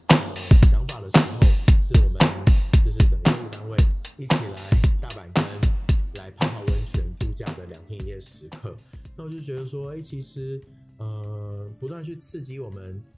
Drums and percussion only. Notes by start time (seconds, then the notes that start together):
0.10 snare, clap, closed hi-hat
0.36 open hi-hat
0.51 kick
0.63 kick, closed hi-hat
0.89 closed hi-hat
1.15 snare, clap, closed hi-hat
1.42 kick, open hi-hat
1.68 kick, closed hi-hat
1.95 kick, closed hi-hat
2.21 snare, clap, closed hi-hat
2.47 kick, open hi-hat
2.73 kick, closed hi-hat
3.00 kick, closed hi-hat
3.26 snare, clap, closed hi-hat
3.53 closed hi-hat
3.78 kick, closed hi-hat
4.05 closed hi-hat
4.31 snare, clap, closed hi-hat
4.57 open hi-hat
4.72 kick
4.84 kick, closed hi-hat
5.10 closed hi-hat
5.36 snare, clap, closed hi-hat
5.63 kick, closed hi-hat
5.89 kick, closed hi-hat
6.16 closed hi-hat
6.42 snare, clap, closed hi-hat
6.67 kick, open hi-hat
6.94 kick, closed hi-hat
7.21 kick, closed hi-hat
7.47 snare, clap, closed hi-hat
7.74 closed hi-hat
8.00 kick, closed hi-hat
8.26 closed hi-hat
8.52 snare, clap, closed hi-hat
8.78 open hi-hat
8.93 kick
9.05 kick, closed hi-hat
9.32 closed hi-hat
9.58 snare, clap, closed hi-hat
9.84 kick, open hi-hat
10.10 kick, closed hi-hat
10.36 kick, closed hi-hat
10.63 snare, closed hi-hat
10.78 high tom
10.88 mid tom, open hi-hat
11.04 floor tom